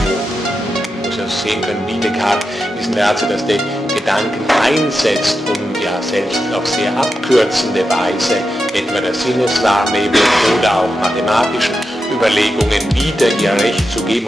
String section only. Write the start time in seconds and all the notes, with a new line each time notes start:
0.06 F#2 A#3 G#4
3.20 C#3 F3 B3 D#4
6.33 B2 C#4 D#4 A#4
9.47 E2 G#3 F#4
12.61 F#3 C#4 G#4 A#4